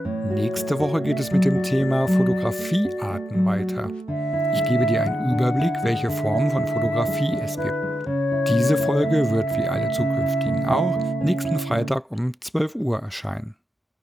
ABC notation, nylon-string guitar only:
X:1
M:4/4
L:1/16
Q:1/4=61
K:A
V:1 name="Nylon-string guitar"
A,, F A, F A, F, F A, F, F A, F A, F, F A, | D, E G, E G, D E G, D, E G, E G, D E G, | C, E A, E A, C E A, C, E A, E A, C E A, |]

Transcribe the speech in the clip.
Nächste Woche geht es mit dem Thema Fotografiearten weiter. Ich gebe dir einen Überblick, welche Formen von Fotografie es gibt. Diese Folge wird wie alle zukünftigen auch nächsten Freitag um 12 Uhr erscheinen.